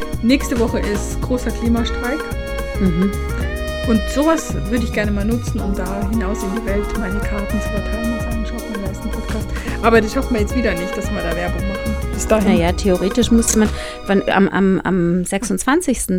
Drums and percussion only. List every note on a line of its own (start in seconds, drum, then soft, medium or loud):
0.02 cross-stick loud
0.02 shaker medium
0.13 kick loud
0.13 low conga medium
0.13 shaker medium
0.29 high bongo medium
0.29 shaker soft
0.40 cross-stick medium
0.40 open hi-hat medium
0.40 low bongo medium
0.40 shaker medium
0.56 snare medium
0.56 shaker soft
0.68 kick medium
0.68 high bongo medium
0.68 low conga medium
0.68 shaker medium
0.84 cross-stick medium
0.84 snare medium
0.84 shaker soft
0.95 cross-stick medium
0.95 snare medium
0.95 open hi-hat soft
0.95 shaker medium
1.11 low bongo medium
1.11 shaker medium
1.22 kick loud
1.22 low conga medium
1.22 shaker medium
1.38 shaker medium
1.49 open hi-hat soft
1.49 low bongo medium
1.49 shaker medium
1.65 kick loud
1.65 shaker medium
1.77 kick medium
1.77 high bongo medium
1.77 shaker medium
2.04 open hi-hat medium
2.04 shaker loud
2.20 cross-stick loud
2.20 shaker medium
2.31 kick loud
2.31 low conga medium
2.31 shaker medium
2.47 high bongo medium
2.47 shaker medium
2.59 cross-stick loud
2.59 open hi-hat medium
2.59 low bongo medium
2.59 shaker medium
2.75 shaker soft
2.86 kick medium
2.86 high bongo medium
2.86 low conga medium
2.86 shaker medium
3.02 cross-stick medium
3.02 shaker soft
3.13 open hi-hat soft
3.13 shaker medium
3.29 low bongo medium
3.29 shaker medium
3.40 kick loud
3.40 low conga medium
3.40 shaker medium
3.56 shaker medium
3.68 open hi-hat soft
3.68 low bongo medium
3.68 shaker medium
3.83 kick loud
3.83 low bongo medium
3.83 shaker medium
3.95 kick medium
3.95 high bongo medium
3.95 shaker medium
4.11 shaker medium
4.22 open hi-hat medium
4.22 shaker medium
4.38 cross-stick loud
4.38 shaker medium
4.49 kick loud
4.49 high tom medium
4.49 low conga medium
4.49 shaker medium
4.65 high bongo medium
4.65 shaker medium
4.77 open hi-hat medium
4.77 mid tom medium
4.77 low bongo medium
4.77 shaker medium
4.93 mid tom medium
4.93 shaker soft
5.04 kick medium
5.04 mid tom medium
5.04 high bongo medium
5.04 low conga medium
5.04 shaker medium
5.20 shaker soft
5.31 floor tom loud
5.31 open hi-hat soft
5.31 high bongo medium
5.31 shaker medium
5.47 floor tom loud
5.47 low bongo medium
5.47 shaker medium
5.59 kick loud
5.59 low conga medium
5.59 shaker medium
5.74 shaker medium
5.86 open hi-hat soft
5.86 low bongo medium
5.86 shaker medium
6.02 kick loud
6.02 shaker medium
6.13 kick medium
6.13 high bongo medium
6.13 shaker medium
6.41 open hi-hat medium
6.41 shaker medium
6.56 cross-stick loud
6.56 shaker medium
6.68 kick loud
6.68 low conga medium
6.68 shaker medium
6.84 high bongo medium
6.84 shaker soft
6.95 cross-stick loud
6.95 open hi-hat medium
6.95 low bongo medium
6.95 shaker medium
7.11 shaker soft
7.22 kick medium
7.22 high bongo medium
7.22 low conga medium
7.22 shaker medium
7.38 cross-stick medium
7.38 shaker medium
7.50 open hi-hat medium
7.50 shaker medium
7.65 low bongo medium
7.65 shaker medium
7.77 kick loud
7.77 low conga medium
7.77 shaker medium
7.93 shaker medium
8.04 open hi-hat soft
8.04 low bongo medium
8.04 shaker medium
8.20 kick loud
8.20 shaker medium
8.31 kick loud
8.31 high bongo medium
8.31 shaker medium
8.59 open hi-hat medium
8.59 shaker medium
8.75 cross-stick loud
8.75 shaker medium
8.86 kick loud
8.86 low conga medium
8.86 shaker medium
9.02 high bongo medium
9.02 shaker medium
9.13 cross-stick medium
9.13 open hi-hat medium
9.13 low bongo medium
9.13 shaker medium
9.29 snare medium
9.29 shaker soft
9.40 kick medium
9.40 high bongo medium
9.40 low conga medium
9.40 shaker medium
9.56 cross-stick loud
9.56 snare medium
9.56 shaker medium
9.68 cross-stick medium
9.68 snare medium
9.68 open hi-hat soft
9.68 shaker medium
9.84 low bongo medium
9.84 shaker medium
9.95 kick loud
9.95 low conga medium
9.95 shaker medium
10.11 shaker medium
10.22 open hi-hat soft
10.22 low bongo medium
10.22 shaker medium
10.38 kick loud
10.38 shaker medium
10.49 kick medium
10.49 high bongo medium
10.49 shaker medium
10.77 open hi-hat medium
10.77 shaker medium
10.93 cross-stick loud
10.93 shaker medium
11.04 kick loud
11.04 low conga medium
11.04 shaker medium
11.20 high bongo medium
11.20 shaker medium
11.31 cross-stick loud
11.31 open hi-hat medium
11.31 low bongo medium
11.31 shaker medium
11.47 shaker soft
11.59 kick medium
11.59 high bongo medium
11.59 low conga medium
11.59 shaker medium
11.75 cross-stick loud
11.75 shaker soft
11.86 open hi-hat medium
11.86 shaker medium
12.02 low bongo medium
12.02 shaker medium
12.13 kick loud
12.13 low conga medium
12.13 shaker medium
12.29 shaker medium
12.40 open hi-hat soft
12.40 low bongo medium
12.40 shaker medium
12.56 kick loud
12.56 shaker medium
12.68 kick medium
12.68 high bongo medium
12.68 shaker medium
12.84 shaker medium
12.95 open hi-hat medium
12.95 shaker medium
13.11 cross-stick loud
13.11 shaker medium
13.22 kick loud
13.22 low conga medium
13.22 shaker medium
13.38 high bongo medium
13.38 shaker medium
13.49 cross-stick loud
13.49 open hi-hat medium
13.49 low bongo medium
13.49 shaker medium
13.66 snare medium
13.66 shaker soft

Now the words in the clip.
nächste Woche ist großer Klimastreik. Mhm. Und sowas würde ich gerne mal nutzen, um da hinaus in die Welt meine Karten zu verteilen und sagen, schaut mal, da ist ein Podcast. Aber das schaffen wir jetzt wieder nicht, dass wir da Werbung machen. Bis dahin. Naja, theoretisch musste man wann, am, am, am 26.